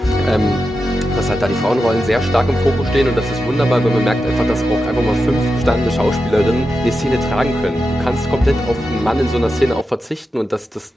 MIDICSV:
0, 0, Header, 1, 8, 480
1, 0, Start_track
1, 0, Key_signature, 5, "major"
1, 0, Tempo, 697674
1, 30, Time_signature, 4, 2, 24, 8
1, 6748, End_track
2, 0, Start_track
2, 0, Title_t, "Violin section"
2, 0, Program_c, 0, 48
2, 17, Note_on_c, 0, 78, 51
2, 256, Note_off_c, 0, 78, 0
2, 264, Note_on_c, 0, 78, 44
2, 502, Note_off_c, 0, 78, 0
2, 514, Note_on_c, 0, 78, 48
2, 738, Note_off_c, 0, 78, 0
2, 746, Note_on_c, 0, 78, 42
2, 983, Note_off_c, 0, 78, 0
2, 997, Note_on_c, 0, 78, 44
2, 1215, Note_off_c, 0, 78, 0
2, 1223, Note_on_c, 0, 78, 43
2, 1462, Note_off_c, 0, 78, 0
2, 1469, Note_on_c, 0, 78, 49
2, 1705, Note_off_c, 0, 78, 0
2, 1717, Note_on_c, 0, 78, 45
2, 1948, Note_on_c, 0, 75, 52
2, 1949, Note_off_c, 0, 78, 0
2, 2180, Note_off_c, 0, 75, 0
2, 2188, Note_on_c, 0, 75, 49
2, 2410, Note_off_c, 0, 75, 0
2, 2418, Note_on_c, 0, 75, 48
2, 2653, Note_off_c, 0, 75, 0
2, 2661, Note_on_c, 0, 75, 46
2, 2898, Note_off_c, 0, 75, 0
2, 2906, Note_on_c, 0, 75, 48
2, 3143, Note_off_c, 0, 75, 0
2, 3152, Note_on_c, 0, 75, 49
2, 3380, Note_off_c, 0, 75, 0
2, 3389, Note_on_c, 0, 75, 45
2, 3625, Note_off_c, 0, 75, 0
2, 3634, Note_on_c, 0, 75, 42
2, 3867, Note_off_c, 0, 75, 0
2, 3880, Note_on_c, 0, 76, 45
2, 4104, Note_off_c, 0, 76, 0
2, 4113, Note_on_c, 0, 76, 41
2, 4347, Note_off_c, 0, 76, 0
2, 4355, Note_on_c, 0, 76, 44
2, 4588, Note_off_c, 0, 76, 0
2, 4601, Note_on_c, 0, 76, 43
2, 4831, Note_off_c, 0, 76, 0
2, 4848, Note_on_c, 0, 76, 44
2, 5074, Note_off_c, 0, 76, 0
2, 5097, Note_on_c, 0, 76, 37
2, 5315, Note_off_c, 0, 76, 0
2, 5324, Note_on_c, 0, 76, 38
2, 5552, Note_off_c, 0, 76, 0
2, 5568, Note_on_c, 0, 76, 38
2, 5794, Note_off_c, 0, 76, 0
2, 5807, Note_on_c, 0, 78, 44
2, 6031, Note_off_c, 0, 78, 0
2, 6040, Note_on_c, 0, 78, 36
2, 6270, Note_off_c, 0, 78, 0
2, 6280, Note_on_c, 0, 78, 39
2, 6507, Note_off_c, 0, 78, 0
2, 6515, Note_on_c, 0, 78, 36
2, 6747, Note_off_c, 0, 78, 0
2, 6748, End_track
3, 0, Start_track
3, 0, Title_t, "Violin section"
3, 0, Program_c, 1, 48
3, 35, Note_on_c, 1, 66, 53
3, 268, Note_off_c, 1, 66, 0
3, 277, Note_on_c, 1, 66, 46
3, 509, Note_off_c, 1, 66, 0
3, 531, Note_on_c, 1, 66, 47
3, 754, Note_off_c, 1, 66, 0
3, 763, Note_on_c, 1, 66, 46
3, 992, Note_off_c, 1, 66, 0
3, 1007, Note_on_c, 1, 66, 50
3, 1227, Note_off_c, 1, 66, 0
3, 1235, Note_on_c, 1, 66, 43
3, 1465, Note_off_c, 1, 66, 0
3, 1473, Note_on_c, 1, 66, 45
3, 1702, Note_off_c, 1, 66, 0
3, 1710, Note_on_c, 1, 66, 43
3, 1946, Note_off_c, 1, 66, 0
3, 1962, Note_on_c, 1, 66, 50
3, 2187, Note_off_c, 1, 66, 0
3, 2196, Note_on_c, 1, 66, 47
3, 2428, Note_off_c, 1, 66, 0
3, 2439, Note_on_c, 1, 66, 49
3, 2670, Note_off_c, 1, 66, 0
3, 2678, Note_on_c, 1, 66, 42
3, 2910, Note_off_c, 1, 66, 0
3, 2921, Note_on_c, 1, 66, 51
3, 3151, Note_off_c, 1, 66, 0
3, 3165, Note_on_c, 1, 66, 41
3, 3393, Note_off_c, 1, 66, 0
3, 3404, Note_on_c, 1, 66, 45
3, 3633, Note_off_c, 1, 66, 0
3, 3652, Note_on_c, 1, 66, 44
3, 3876, Note_off_c, 1, 66, 0
3, 3879, Note_on_c, 1, 68, 57
3, 4110, Note_off_c, 1, 68, 0
3, 4123, Note_on_c, 1, 68, 45
3, 4349, Note_off_c, 1, 68, 0
3, 4357, Note_on_c, 1, 68, 44
3, 4589, Note_off_c, 1, 68, 0
3, 4597, Note_on_c, 1, 68, 45
3, 4817, Note_off_c, 1, 68, 0
3, 4826, Note_on_c, 1, 68, 47
3, 5063, Note_off_c, 1, 68, 0
3, 5071, Note_on_c, 1, 68, 36
3, 5306, Note_off_c, 1, 68, 0
3, 5323, Note_on_c, 1, 68, 37
3, 5551, Note_off_c, 1, 68, 0
3, 5560, Note_on_c, 1, 68, 37
3, 5790, Note_off_c, 1, 68, 0
3, 5793, Note_on_c, 1, 66, 41
3, 6025, Note_off_c, 1, 66, 0
3, 6033, Note_on_c, 1, 66, 37
3, 6261, Note_off_c, 1, 66, 0
3, 6269, Note_on_c, 1, 66, 38
3, 6499, Note_off_c, 1, 66, 0
3, 6507, Note_on_c, 1, 66, 39
3, 6738, Note_off_c, 1, 66, 0
3, 6748, End_track
4, 0, Start_track
4, 0, Title_t, "French horn section"
4, 0, Program_c, 2, 60
4, 0, Note_on_c, 2, 66, 50
4, 23, Note_on_c, 2, 58, 58
4, 1920, Note_off_c, 2, 58, 0
4, 1922, Note_off_c, 2, 66, 0
4, 1947, Note_on_c, 2, 63, 56
4, 1951, Note_on_c, 2, 59, 59
4, 3752, Note_off_c, 2, 63, 0
4, 3869, Note_on_c, 2, 68, 53
4, 5761, Note_off_c, 2, 68, 0
4, 5762, Note_off_c, 2, 59, 0
4, 5779, Note_on_c, 2, 66, 46
4, 5783, Note_on_c, 2, 59, 46
4, 6748, Note_off_c, 2, 59, 0
4, 6748, Note_off_c, 2, 66, 0
4, 6748, End_track
5, 0, Start_track
5, 0, Title_t, "Viola section"
5, 0, Program_c, 3, 48
5, 9, Note_on_c, 3, 58, 49
5, 249, Note_off_c, 3, 58, 0
5, 258, Note_on_c, 3, 58, 42
5, 485, Note_off_c, 3, 58, 0
5, 494, Note_on_c, 3, 58, 50
5, 737, Note_off_c, 3, 58, 0
5, 745, Note_on_c, 3, 58, 45
5, 971, Note_off_c, 3, 58, 0
5, 979, Note_on_c, 3, 58, 41
5, 1216, Note_off_c, 3, 58, 0
5, 1225, Note_on_c, 3, 58, 46
5, 1457, Note_off_c, 3, 58, 0
5, 1465, Note_on_c, 3, 58, 46
5, 1692, Note_off_c, 3, 58, 0
5, 1700, Note_on_c, 3, 58, 51
5, 1941, Note_off_c, 3, 58, 0
5, 1946, Note_on_c, 3, 59, 50
5, 2180, Note_off_c, 3, 59, 0
5, 2189, Note_on_c, 3, 59, 46
5, 2417, Note_off_c, 3, 59, 0
5, 2425, Note_on_c, 3, 59, 45
5, 2660, Note_off_c, 3, 59, 0
5, 2668, Note_on_c, 3, 59, 45
5, 2904, Note_off_c, 3, 59, 0
5, 2920, Note_on_c, 3, 59, 42
5, 3142, Note_off_c, 3, 59, 0
5, 3150, Note_on_c, 3, 59, 46
5, 3374, Note_off_c, 3, 59, 0
5, 3382, Note_on_c, 3, 59, 43
5, 3621, Note_off_c, 3, 59, 0
5, 3629, Note_on_c, 3, 59, 47
5, 3860, Note_off_c, 3, 59, 0
5, 3868, Note_on_c, 3, 59, 50
5, 4094, Note_off_c, 3, 59, 0
5, 4102, Note_on_c, 3, 59, 42
5, 4341, Note_off_c, 3, 59, 0
5, 4348, Note_on_c, 3, 59, 46
5, 4574, Note_off_c, 3, 59, 0
5, 4582, Note_on_c, 3, 59, 42
5, 4816, Note_off_c, 3, 59, 0
5, 4824, Note_on_c, 3, 59, 40
5, 5060, Note_off_c, 3, 59, 0
5, 5068, Note_on_c, 3, 59, 38
5, 5302, Note_off_c, 3, 59, 0
5, 5311, Note_on_c, 3, 59, 41
5, 5545, Note_off_c, 3, 59, 0
5, 5553, Note_on_c, 3, 59, 40
5, 5773, Note_off_c, 3, 59, 0
5, 5782, Note_on_c, 3, 59, 45
5, 6021, Note_off_c, 3, 59, 0
5, 6029, Note_on_c, 3, 59, 34
5, 6256, Note_off_c, 3, 59, 0
5, 6265, Note_on_c, 3, 59, 41
5, 6497, Note_off_c, 3, 59, 0
5, 6505, Note_on_c, 3, 59, 37
5, 6738, Note_off_c, 3, 59, 0
5, 6748, End_track
6, 0, Start_track
6, 0, Title_t, "Cello section"
6, 0, Program_c, 4, 48
6, 24, Note_on_c, 4, 42, 54
6, 450, Note_off_c, 4, 42, 0
6, 502, Note_on_c, 4, 42, 52
6, 929, Note_off_c, 4, 42, 0
6, 984, Note_on_c, 4, 42, 59
6, 1411, Note_off_c, 4, 42, 0
6, 1464, Note_on_c, 4, 42, 57
6, 1890, Note_off_c, 4, 42, 0
6, 1946, Note_on_c, 4, 47, 56
6, 2372, Note_off_c, 4, 47, 0
6, 2427, Note_on_c, 4, 47, 54
6, 2852, Note_off_c, 4, 47, 0
6, 2909, Note_on_c, 4, 47, 63
6, 3333, Note_off_c, 4, 47, 0
6, 3389, Note_on_c, 4, 47, 55
6, 3813, Note_off_c, 4, 47, 0
6, 3868, Note_on_c, 4, 40, 59
6, 4292, Note_off_c, 4, 40, 0
6, 4347, Note_on_c, 4, 40, 50
6, 4772, Note_off_c, 4, 40, 0
6, 4829, Note_on_c, 4, 40, 51
6, 5253, Note_off_c, 4, 40, 0
6, 5313, Note_on_c, 4, 40, 51
6, 5734, Note_off_c, 4, 40, 0
6, 5794, Note_on_c, 4, 39, 47
6, 6215, Note_off_c, 4, 39, 0
6, 6267, Note_on_c, 4, 39, 48
6, 6691, Note_off_c, 4, 39, 0
6, 6748, End_track
7, 0, Start_track
7, 0, Title_t, "Double bass section"
7, 0, Program_c, 5, 48
7, 22, Note_on_c, 5, 30, 66
7, 449, Note_off_c, 5, 30, 0
7, 509, Note_on_c, 5, 30, 55
7, 933, Note_off_c, 5, 30, 0
7, 988, Note_on_c, 5, 30, 52
7, 1413, Note_off_c, 5, 30, 0
7, 1465, Note_on_c, 5, 30, 60
7, 1891, Note_off_c, 5, 30, 0
7, 1947, Note_on_c, 5, 35, 60
7, 2372, Note_off_c, 5, 35, 0
7, 2424, Note_on_c, 5, 35, 58
7, 2851, Note_off_c, 5, 35, 0
7, 2912, Note_on_c, 5, 35, 54
7, 3334, Note_off_c, 5, 35, 0
7, 3393, Note_on_c, 5, 35, 61
7, 3815, Note_off_c, 5, 35, 0
7, 3870, Note_on_c, 5, 28, 57
7, 4293, Note_off_c, 5, 28, 0
7, 4348, Note_on_c, 5, 28, 54
7, 4772, Note_off_c, 5, 28, 0
7, 4831, Note_on_c, 5, 28, 49
7, 5254, Note_off_c, 5, 28, 0
7, 5309, Note_on_c, 5, 28, 48
7, 5733, Note_off_c, 5, 28, 0
7, 5793, Note_on_c, 5, 39, 51
7, 6214, Note_off_c, 5, 39, 0
7, 6273, Note_on_c, 5, 39, 40
7, 6694, Note_off_c, 5, 39, 0
7, 6748, End_track
8, 0, Start_track
8, 0, Title_t, "Taiko and cinematic ensemble drums"
8, 23, Note_on_c, 9, 41, 56
8, 92, Note_off_c, 9, 41, 0
8, 3872, Note_on_c, 9, 41, 51
8, 3941, Note_off_c, 9, 41, 0
8, 4592, Note_on_c, 9, 41, 28
8, 4661, Note_off_c, 9, 41, 0
8, 5786, Note_on_c, 9, 41, 71
8, 5855, Note_off_c, 9, 41, 0
8, 6748, End_track
0, 0, End_of_file